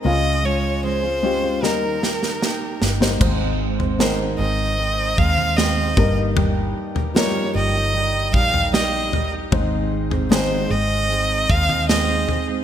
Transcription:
<<
  \new Staff \with { instrumentName = "Violin" } { \time 4/4 \key aes \major \tempo 4 = 76 ees''8 des''8 c''4 bes'4. r8 | r4 c''8 ees''4 f''8 ees''8. r16 | r4 des''8 ees''4 f''8 ees''8. r16 | r4 c''8 ees''4 f''8 ees''8. r16 | }
  \new Staff \with { instrumentName = "Steel-string acoustic guitar" } { \time 4/4 \key aes \major <des aes des' f' aes'>8 <aes des' f' aes'>8 <des aes des' f' aes'>16 <des' f' aes'>16 <aes des' f' aes'>16 <des' f' aes'>16 <ees bes ees' g' bes'>16 <ees' g' bes'>16 <bes ees' g' bes'>16 <ees' g' bes'>16 <ees bes ees' g' bes'>8 <bes ees' g' bes'>8 | <aes, ees aes c' ees' c''>8. <aes c' ees' c''>16 <aes, ees aes c' ees' c''>8 <aes c' ees' c''>8 <aes c' ees' c''>8 <aes c' ees' c''>8 <aes, ees aes c' ees' c''>8 <g ees' g' bes'>16 <ees' g' bes'>16 | <g ees' g' bes'>8. <ees' g' bes'>16 <g ees' g' bes'>16 <ees' g' bes'>16 <g ees' g' bes'>16 <ees' g' bes'>16 <g ees' g' bes'>8 <g ees' g' bes'>8 <g ees' g' bes'>8 <g ees' g' bes'>16 <ees' g' bes'>16 | <aes, ees aes c' ees' aes'>8. <aes c' ees' aes'>16 <aes, ees aes c' ees' aes'>8 <aes c' ees' aes'>8 <aes c' ees' aes'>8 <aes c' ees' aes'>8 <aes, ees aes c' ees' aes'>8 <aes c' ees' aes'>16 <aes c' ees' aes'>16 | }
  \new Staff \with { instrumentName = "Grand piano" } { \time 4/4 \key aes \major <aes des' f' f''>4. <aes des' f' g'>8 <g bes ees' bes'>4.~ <g bes ees' bes'>16 <g bes ees' c''>16 | <aes c' ees' c''>4 <aes c' ees' bes'>2 r8 <g bes ees' bes'>8~ | <g bes ees' bes'>4 <f g bes ees' bes'>2 r4 | <aes c' ees' c''>4 <aes c' ees' aes'>2 r4 | }
  \new Staff \with { instrumentName = "Grand piano" } { \clef bass \time 4/4 \key aes \major des4. r8 ees4. r8 | aes,4. r2 g,8~ | g,4 r2. | aes,4. r2 r8 | }
  \new Staff \with { instrumentName = "Fingered electric bass" } { \clef bass \time 4/4 \key aes \major des,2 ees,4. g,,8 | aes,,4. aes,,4 ees,4 g,,8~ | g,,8 r4 g,,4 bes,,4. | aes,,4. aes,,4 ees,4 r8 | }
  \new DrumStaff \with { instrumentName = "Drums" } \drummode { \time 4/4 r4 r4 sn8 sn16 sn16 sn8 sn16 sn16 | <cymc bd tomfh>8. tomfh16 sn4 r8 bd16 tomfh16 sn8 <bd tomfh>8 | tomfh8. tomfh16 sn4 r8 bd16 tomfh16 sn8 tomfh8 | <bd tomfh>8. tomfh16 sn4 r8 bd16 tomfh16 sn8 tomfh8 | }
>>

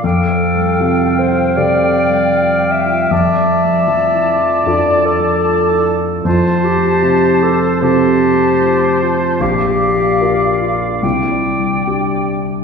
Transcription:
<<
  \new Staff \with { instrumentName = "Flute" } { \time 4/4 \key f \major \tempo 4 = 76 g''1 | a''1 | a''2 a''2 | f''2 g''4. r8 | }
  \new Staff \with { instrumentName = "Oboe" } { \time 4/4 \key f \major f''1 | d''1 | c''2 c''2 | d''2 d''4. r8 | }
  \new Staff \with { instrumentName = "Clarinet" } { \time 4/4 \key f \major a'4. c''8 d''4. e''8~ | e''2 d''8 a'4. | f'8 g'4 a'8 g'4. f'8 | g'4. f'8 e'4 r4 | }
  \new Staff \with { instrumentName = "Harp" } { \time 4/4 \key f \major \tuplet 3/2 { <f, f f' g'>8 c''8 g8 f'8 c'8 f'8 c8 c''8 g8 f'8 c'8 f'8 } | \tuplet 3/2 { f,8 d''8 a8 f'8 e'8 f'8 f,8 d''8 a8 f'8 e'8 f'8 } | \tuplet 3/2 { f,8 c''8 a8 f'8 e'8 f'8 c8 c''8 a8 f'8 e''8 f'8 } | \tuplet 3/2 { bes,8 d''8 bes8 d'8 c'8 d'8 c8 d''8 g8 d'8 c'8 d'8 } | }
  \new Staff \with { instrumentName = "Grand piano" } { \time 4/4 \key f \major f,4 c4 <c' g' a'>2 | f,4 f4 <d' f' a'>2 | f,4 c4 <c' f' a'>2 | bes,,4 <f' bes'>4 c,4 <d' g'>4 | }
>>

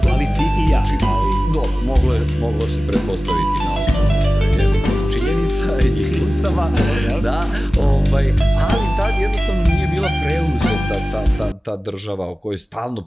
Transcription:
<<
  \new Staff \with { instrumentName = "Electric slide guitar" } { \time 12/8 \key g \mixolydian \tempo 4. = 62 g''8 a''4 b''2. r8 b''8 a''16 e''16 | d''16 e''16 d''16 a'16 g'16 a'16 g'8 g'2. r4 | r4 e''8 a''8 g''8 e''8 g''8 g''4 g''4. | }
  \new Staff \with { instrumentName = "Tonewheel organ" } { \time 12/8 \key g \mixolydian <fis aes ees' c''>8 <g d' f' b'>1~ <g d' f' b'>4. | <g b d' f'>1. | <g b d' f'>1. | }
  \new Staff \with { instrumentName = "Clean electric guitar" } { \clef bass \time 12/8 \key g \mixolydian r1. | <g, f b d'>8 r4 <g, f b d'>8 r2 r8 <g, f b d'>8 r4 | r4. <g, f b d'>8 r2 r8 <g, f b d'>8 r4 | }
  \new Staff \with { instrumentName = "Upright bass" } { \clef bass \time 12/8 \key g \mixolydian g,,4. g,,4. d,4. g,,4. | g,,4. g,,4. d,4. g,,4. | g,,4. g,,4. d,4. g,,4. | }
  \new DrumStaff \with { instrumentName = "Drums" } \drummode { \time 12/8 <bd cymr>8 cymr8 <bd cymr>8 <cymr sn>8 cymr8 cymr8 <bd cymr>8 cymr8 cymr8 <cymr sn>8 cymr8 cymr8 | <bd cymr>8 cymr8 <bd cymr>8 <cymr sn>8 cymr8 cymr8 <bd cymr>8 cymr8 cymr8 <cymr sn>8 cymr8 <cymr sn>8 | <bd cymr>8 cymr8 <bd cymr>8 <cymr sn>8 cymr8 cymr8 <bd cymr>8 cymr8 cymr8 <cymr sn>8 cymr8 <bd cymr sn>8 | }
>>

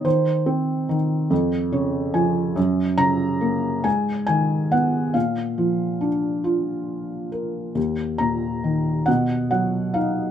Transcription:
<<
  \new Staff \with { instrumentName = "Felt piano" } { \time 6/8 \key bes \phrygian \tempo 4. = 46 c''4 r4 des''8 aes''8 | r8 bes''4 aes''8 aes''8 ges''8 | f''4 r2 | r8 bes''4 fis''8 fis''8 f''8 | }
  \new Staff \with { instrumentName = "Felt piano" } { \clef bass \time 6/8 \key bes \phrygian ees8 c'8 ees8 f,8 des8 f8 | ges,8 des8 bes8 aes,8 ees8 ces'8 | bes,8 f8 d'8 f'4 bes'8 | ees,8 bes,8 ees8 b,8 fis8 dis'8 | }
>>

